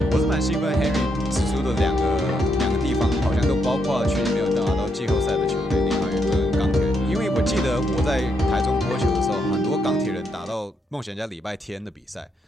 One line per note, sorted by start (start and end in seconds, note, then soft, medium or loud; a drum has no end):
0.00 0.11 G1 loud
0.00 0.11 G3 medium
0.00 6.70 G3 medium
0.00 0.14 D4 medium
0.00 6.70 G4 medium
0.00 0.14 A#4 medium
0.00 kick loud
0.10 0.51 C2 loud
0.10 0.64 C3 loud
0.10 3.39 D#3 medium
0.10 0.65 G3 medium
0.10 3.39 C4 medium
0.10 0.65 D#4 loud
0.10 0.28 A#4 loud
0.10 kick loud
0.10 closed hi-hat medium
0.32 0.49 C5 medium
0.32 closed hi-hat medium
0.53 0.82 D5 medium
0.53 closed hi-hat medium
0.73 1.06 C2 loud
0.73 1.09 C3 medium
0.73 1.09 G3 medium
0.73 1.10 D#4 medium
0.73 kick medium
0.73 closed hi-hat medium
0.84 0.93 C5 medium
0.84 snare medium
0.94 1.34 C5 medium
0.94 snare loud
0.94 clap loud
0.94 closed hi-hat medium
1.05 1.34 A#1 loud
1.14 1.85 C3 medium
1.14 1.86 G3 medium
1.14 1.86 D#4 medium
1.14 closed hi-hat medium
1.20 closed hi-hat medium
1.25 closed hi-hat medium
1.31 closed hi-hat medium
1.36 1.76 C2 loud
1.36 1.52 G#4 medium
1.36 kick loud
1.36 closed hi-hat medium
1.57 closed hi-hat medium
1.77 2.20 C2 loud
1.77 2.16 G4 loud
1.77 kick loud
1.77 closed hi-hat medium
1.98 closed hi-hat medium
2.19 2.38 C3 loud
2.19 2.35 F4 loud
2.19 closed hi-hat medium
2.29 cross-stick loud
2.39 2.99 C2 loud
2.39 2.75 C3 medium
2.39 2.75 G3 medium
2.39 2.76 F4 medium
2.39 2.69 G4 medium
2.39 kick medium
2.39 closed hi-hat soft
2.46 closed hi-hat medium
2.53 closed hi-hat medium
2.60 snare loud
2.60 clap loud
2.60 closed hi-hat medium
2.70 2.87 F4 medium
2.80 3.16 C3 medium
2.80 3.16 G3 medium
2.80 3.17 D#4 medium
2.80 closed hi-hat soft
2.88 2.99 G4 medium
2.88 closed hi-hat medium
2.95 closed hi-hat medium
3.01 3.21 C2 loud
3.01 3.18 G4 medium
3.01 kick loud
3.01 closed hi-hat loud
3.12 snare medium
3.21 3.32 C2 loud
3.21 3.39 C3 medium
3.21 3.40 G3 medium
3.21 3.39 D#4 medium
3.21 3.41 D#4 medium
3.21 kick medium
3.21 open hi-hat medium
3.32 3.42 C2 loud
3.32 kick loud
3.41 4.02 G1 loud
3.41 6.71 D3 medium
3.41 3.95 G3 loud
3.41 6.71 A#3 medium
3.41 3.96 D4 loud
3.41 3.59 A#4 loud
3.41 3.96 A#4 loud
3.41 kick loud
3.41 closed hi-hat medium
3.63 3.80 C5 medium
3.63 closed hi-hat medium
3.84 4.14 D5 medium
3.84 closed hi-hat medium
4.03 4.64 G1 loud
4.03 4.40 G3 medium
4.03 4.40 D4 medium
4.03 4.41 F4 medium
4.03 kick medium
4.03 closed hi-hat medium
4.15 4.24 A#4 medium
4.15 snare medium
4.25 4.65 A#4 medium
4.25 snare loud
4.25 clap medium
4.25 closed hi-hat medium
4.45 5.16 G3 medium
4.45 5.17 D4 medium
4.45 5.17 A#4 medium
4.45 closed hi-hat medium
4.51 closed hi-hat medium
4.57 closed hi-hat medium
4.62 closed hi-hat medium
4.67 4.87 G1 loud
4.67 4.83 G#4 medium
4.67 kick loud
4.67 closed hi-hat medium
4.88 closed hi-hat medium
5.08 5.68 G1 loud
5.08 5.47 G4 loud
5.08 kick loud
5.08 closed hi-hat medium
5.29 closed hi-hat medium
5.49 5.66 F4 loud
5.49 closed hi-hat medium
5.70 6.13 G1 loud
5.70 6.06 G3 medium
5.70 6.06 D4 medium
5.70 6.00 G4 medium
5.70 6.07 A#4 medium
5.70 kick medium
5.70 closed hi-hat medium
5.91 snare loud
5.91 clap loud
5.91 closed hi-hat medium
6.02 6.18 F4 medium
6.10 6.31 A#1 loud
6.10 6.46 G3 medium
6.10 6.47 D4 medium
6.10 6.47 A#4 medium
6.10 closed hi-hat medium
6.17 closed hi-hat medium
6.22 6.30 G4 medium
6.22 closed hi-hat medium
6.27 closed hi-hat medium
6.32 6.52 G1 loud
6.32 6.49 G4 medium
6.32 kick loud
6.32 closed hi-hat loud
6.52 6.63 G1 loud
6.52 6.70 G3 medium
6.52 6.71 D4 medium
6.52 6.70 D4 medium
6.52 6.71 A#4 medium
6.52 kick medium
6.52 closed hi-hat medium
6.64 6.73 G1 loud
6.64 kick loud
6.72 7.14 C2 loud
6.72 7.26 C3 loud
6.72 10.02 D#3 medium
6.72 7.27 G3 medium
6.72 10.02 G3 medium
6.72 10.02 C4 medium
6.72 7.27 D#4 loud
6.72 10.02 G4 medium
6.72 6.90 A#4 loud
6.72 kick loud
6.72 closed hi-hat medium
6.94 7.11 C5 medium
6.94 closed hi-hat medium
7.15 7.45 D5 medium
7.15 closed hi-hat medium
7.35 7.68 C2 loud
7.35 7.71 C3 medium
7.35 7.72 G3 medium
7.35 7.72 D#4 medium
7.35 kick medium
7.35 closed hi-hat medium
7.46 7.55 C5 medium
7.46 snare medium
7.57 7.96 C5 medium
7.57 snare loud
7.57 clap loud
7.57 closed hi-hat medium
7.67 7.96 A#1 loud
7.76 8.47 C3 medium
7.76 8.48 G3 medium
7.76 8.49 D#4 medium
7.76 closed hi-hat medium
7.82 closed hi-hat medium
7.88 closed hi-hat medium
7.93 closed hi-hat medium
7.98 8.38 C2 loud
7.98 8.14 G#4 medium
7.98 kick loud
7.98 closed hi-hat medium
8.19 closed hi-hat medium
8.39 8.82 C2 loud
8.39 8.78 G4 loud
8.39 kick loud
8.39 closed hi-hat medium
8.60 closed hi-hat medium
8.81 9.00 C3 loud
8.81 8.97 F4 medium
8.81 closed hi-hat medium
8.91 cross-stick loud
9.01 9.21 C2 loud
9.01 9.37 C3 medium
9.01 9.37 G3 medium
9.01 9.38 F4 medium
9.01 9.31 G4 medium
9.01 kick medium
9.01 closed hi-hat soft
9.08 closed hi-hat medium
9.15 closed hi-hat medium
9.32 9.49 F4 medium
9.42 9.78 C3 medium
9.42 9.78 G3 medium
9.42 9.79 D#4 medium
9.53 9.61 G4 medium
9.64 9.80 G4 medium
9.83 10.01 C3 medium
9.83 10.02 G3 medium
9.83 10.01 D#4 medium
9.83 10.03 D#4 medium
10.05 10.53 D3 medium
10.05 10.53 G3 medium
10.05 10.53 A#3 medium
10.05 10.53 G4 medium
10.05 closed hi-hat medium
10.25 closed hi-hat medium
10.46 closed hi-hat medium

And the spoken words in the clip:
我是蛮兴奋，Henry 指出的两个两个地方，好像都包括去年没有打到季后赛的球队，领航员跟钢铁人。嗯、因为我记得我在台中播球的时候，很多钢铁人打到梦想家礼拜天的比赛，